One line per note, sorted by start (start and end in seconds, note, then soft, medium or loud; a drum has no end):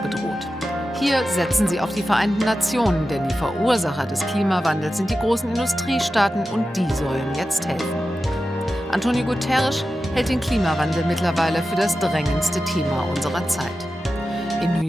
0.00 0.35 C#2 medium
0.00 1.03 C#3 medium
0.00 0.57 F3 medium
0.00 6.84 F3 soft
0.00 0.58 C#4 medium
0.00 3.27 C#4 medium
0.00 1.47 F4 medium
0.00 6.84 G#4 medium
0.00 0.58 C5 medium
0.00 3.28 C5 medium
0.00 0.58 G5 loud
0.17 closed hi-hat medium
0.40 1.03 D#2 medium
0.61 1.47 F3 medium
0.61 1.47 C#4 medium
0.61 1.47 C5 medium
0.61 1.04 F5 loud
0.61 cross-stick medium
0.61 closed hi-hat medium
1.06 1.49 F2 medium
1.06 1.93 C5 medium
1.06 closed hi-hat medium
1.51 2.81 C#2 medium
1.51 2.36 F3 medium
1.51 2.36 C#4 medium
1.51 3.28 G4 medium
1.51 2.36 C5 medium
1.51 kick medium
1.51 closed hi-hat medium
1.97 closed hi-hat medium
2.40 3.26 F3 medium
2.40 3.26 C#4 medium
2.40 3.26 D#5 medium
2.40 cross-stick medium
2.40 closed hi-hat medium
2.86 3.28 C2 medium
2.86 2.96 D#5 loud
2.86 kick medium
2.86 closed hi-hat medium
3.08 4.16 F5 loud
3.30 3.97 F2 medium
3.30 10.43 D#3 medium
3.30 4.16 G#3 medium
3.30 6.85 C4 medium
3.30 6.85 F4 medium
3.30 4.16 F4 medium
3.30 4.16 D#5 medium
3.30 kick medium
3.30 closed hi-hat medium
3.75 closed hi-hat medium
3.99 4.61 G2 medium
4.20 5.05 F4 medium
4.20 5.05 G#4 medium
4.20 5.05 D#5 medium
4.20 5.06 G5 medium
4.20 cross-stick medium
4.20 closed hi-hat medium
4.65 5.07 G#2 medium
4.65 closed hi-hat medium
5.09 6.40 F2 medium
5.09 5.95 G#3 medium
5.09 5.95 F4 medium
5.09 5.95 D#5 medium
5.09 5.25 F5 medium
5.09 kick medium
5.09 closed hi-hat loud
5.55 6.41 F5 loud
5.55 closed hi-hat medium
5.99 6.84 G#3 medium
5.99 6.85 F4 medium
5.99 6.85 C5 medium
5.99 cross-stick loud
5.99 closed hi-hat medium
6.44 6.86 A#2 medium
6.44 6.68 F5 medium
6.44 closed hi-hat medium
6.67 7.81 G5 loud
6.89 7.52 D#2 loud
6.89 8.20 D#3 medium
6.89 7.75 G3 medium
6.89 10.44 G3 medium
6.89 10.44 A#3 medium
6.89 10.44 C#4 medium
6.89 7.75 D#4 medium
6.89 10.44 G4 medium
6.89 6.96 C5 medium
6.89 kick medium
6.89 closed hi-hat medium
6.97 7.78 C#5 medium
7.35 closed hi-hat medium
7.57 8.24 F2 medium
7.79 8.64 G3 medium
7.79 8.64 D#4 medium
7.79 8.64 C5 medium
7.79 8.24 D#5 medium
7.79 cross-stick medium
7.79 closed hi-hat medium
8.24 8.65 G2 medium
8.24 9.10 A#4 medium
8.24 kick medium
8.24 closed hi-hat medium
8.68 9.98 D#2 loud
8.68 9.53 G3 medium
8.68 9.53 D#4 medium
8.68 9.54 C#5 medium
8.68 kick medium
8.68 closed hi-hat loud
8.68 high tom soft
9.14 closed hi-hat medium
9.14 mid tom medium
9.36 mid tom medium
9.58 10.43 G3 medium
9.58 10.43 D#4 medium
9.58 10.43 C#5 loud
9.58 closed hi-hat medium
9.58 mid tom medium
10.03 10.44 C2 loud
10.03 closed hi-hat medium
10.03 floor tom medium
10.27 floor tom medium
10.46 11.78 F2 loud
10.46 14.01 D#3 medium
10.46 14.01 F3 medium
10.46 14.01 G#3 medium
10.46 11.32 G#3 medium
10.46 14.82 D#4 medium
10.46 14.82 F4 medium
10.46 11.32 F4 medium
10.46 11.33 D#5 medium
10.46 11.34 F5 loud
10.46 14.02 C6 medium
10.46 kick loud
10.46 closed hi-hat medium
10.46 crash medium
10.92 closed hi-hat medium
11.36 12.22 G#3 medium
11.36 12.22 F4 medium
11.36 12.22 D#5 medium
11.36 12.30 F5 loud
11.36 snare medium
11.36 closed hi-hat medium
11.81 12.23 F2 medium
11.81 closed hi-hat medium
12.26 14.01 F2 loud
12.26 13.11 G#3 medium
12.26 13.12 F4 medium
12.26 13.12 D#5 medium
12.26 12.97 D#5 loud
12.26 kick medium
12.26 closed hi-hat medium
12.71 closed hi-hat medium
12.96 13.62 C5 medium
13.16 14.01 G#3 medium
13.16 14.01 F4 medium
13.16 14.01 G4 medium
13.16 snare medium
13.16 closed hi-hat medium
13.61 closed hi-hat medium
14.04 14.82 C#2 loud
14.04 14.82 C3 medium
14.04 14.82 C#3 medium
14.04 14.82 F3 medium
14.04 14.82 G#3 medium
14.04 14.82 F4 medium
14.04 14.82 C#5 medium
14.04 14.82 F5 loud
14.04 14.82 A#5 medium
14.04 kick loud
14.04 closed hi-hat medium
14.50 closed hi-hat medium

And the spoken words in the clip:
bedroht. Hier setzen sie auf die Vereinten Nationen, denn die Verursacher des Klimawandels sind die großen Industriestaaten und die sollen jetzt helfen. Antonio Guterres hält den Klimawandel mittlerweile für das drängendste Thema unserer Zeit. In New